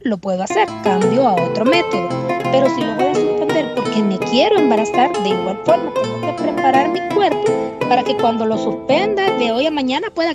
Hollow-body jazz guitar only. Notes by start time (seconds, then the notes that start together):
0.50 F4
0.68 E4
0.86 G#4
1.01 A4
1.37 B4
1.66 C5
1.73 A4
1.93 F4
2.10 E4
2.29 F4
2.40 G#4
2.44 F4
2.65 E4
2.81 D#4
2.99 F#4
3.15 G#4
3.49 A#4
3.77 B4
3.85 A4
4.22 G#4
4.58 G#4
4.77 G#4
4.94 F4
5.14 G#4
5.31 A4
5.69 B4
5.96 C5
6.04 A4
6.23 F4
6.37 E4
6.57 F4
6.74 F4
6.94 F4
7.10 E4
7.32 G#4
7.46 A4
7.81 B4
8.06 G#4
8.19 A4
9.28 A4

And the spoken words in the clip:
lo puedo hacer, cambio a otro método. Pero si lo voy a suspender porque me quiero embarazar, de igual forma tengo que preparar mi cuerpo para que cuando lo suspenda de hoy a mañana pueda